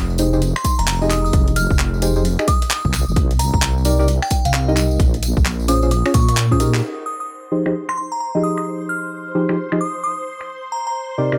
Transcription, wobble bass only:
Already playing: F1
0.79 F1
1.33 F1
1.71 F1
2.85 C2
3.08 G1
3.16 C2
3.54 C2
4.45 C2
5.00 A#1
5.37 A#1
6.14 A#2

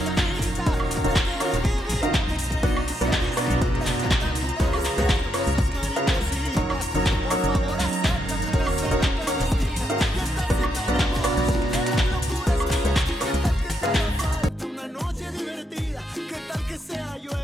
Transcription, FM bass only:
0.31 F#1
0.66 D#1
1.04 D#1
1.54 D#1
1.89 A#1
2.27 B1
2.63 B1
3.01 B1
3.50 B1
3.86 F#1
4.24 C#2
4.60 C#2
4.98 C#2
5.47 C#2
5.83 G#1
6.21 C#2
6.57 F#1
6.95 F#1
7.44 F#1
7.80 C#2
8.18 F#1
8.53 D#1
8.91 D#1
9.40 D#1
9.76 A#1
10.14 B1
10.50 B1
10.88 B1
11.37 B1
11.73 F#1
12.11 C#2
12.47 C#2
12.85 C#2
13.34 C#2
13.70 G#1
14.08 C#2
14.43 F#1

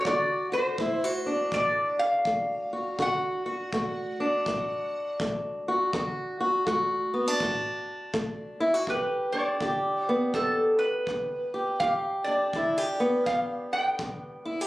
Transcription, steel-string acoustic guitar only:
Already playing: D4
0.07 D3 F#4
0.52 F#4
0.79 A3 E4
1.04 F#4
1.26 D4
1.54 A2
2.27 A3
2.73 F#4
2.99 D3 F#4
3.46 F#4
3.74 A3 F#4
4.20 D4
4.48 A2
5.21 A3
5.68 F#4
5.94 D3 F#4
6.40 F#4
6.66 A3 F#4
7.14 B3
7.28 D4
7.42 A2
8.14 A3
8.60 E4
8.74 F#4
8.88 G2 G4
9.33 D4
9.61 D3 G4
10.09 B3
10.35 G2
11.09 D3
11.54 G4
11.82 G2 G4
12.28 D4
12.56 D3 E4
12.78 G4
13.00 B3
13.27 G2
13.99 D3
14.45 E4
14.61 G4

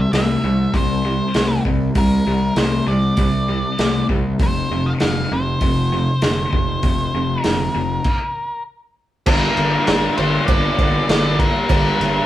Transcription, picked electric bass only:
0.13 C2
0.44 C2
0.74 C2
1.35 C2
1.65 C2
1.96 C2
2.27 C2
2.56 C2
2.87 C2
3.17 C2
3.79 C2
4.09 C2
4.39 F1
4.71 F1
5.02 F1
5.32 F1
5.62 F1
6.23 F1
6.53 F1
6.83 F1
7.14 F1
7.45 F1
7.76 F1
9.27 G1
9.58 G1
9.88 G1
10.19 G1
10.49 G1
10.78 G1
11.09 G1
11.70 G1
12.00 G1

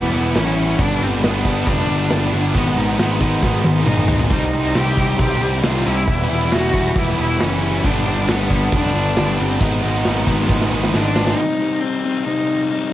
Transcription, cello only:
Already playing: B3
0.37 C#4
0.81 D4
1.03 C4
1.16 G#3
1.25 B3
1.69 D4
2.55 B3
2.99 B3
3.21 B3
3.86 D#4
4.33 D#4
4.77 G4
5.21 G4
5.66 F4
5.87 E4
6.32 E4
6.52 F#4
6.98 E4
7.19 E4
7.41 C#4
7.85 D4
8.30 B3
8.75 D4
9.40 C4
9.61 B3
10.93 D4
11.36 D#4
11.80 C4
12.25 D#4

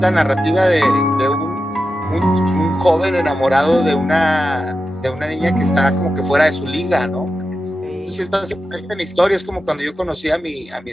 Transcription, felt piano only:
Already playing: G#2 F5
0.37 G#5
0.82 G#3 C#4 C#6
1.75 B5
2.22 F#2 A#5
3.18 G#5
3.72 A#3 C#4 F#5
5.40 F#2 F#5
5.47 F#3
5.54 A#3
5.62 C#4
5.68 C#5

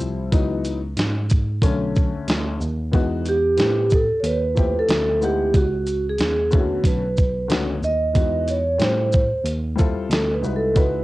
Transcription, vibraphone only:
3.29 G4
3.94 A4
4.20 C#5
4.26 B4
4.79 A4
5.24 G4
5.57 F#4
6.09 G#4
6.54 F#4
6.86 B4
7.84 D#5
8.50 C#5
8.83 C5
10.12 A4
10.34 B4
10.56 A4
10.78 B4

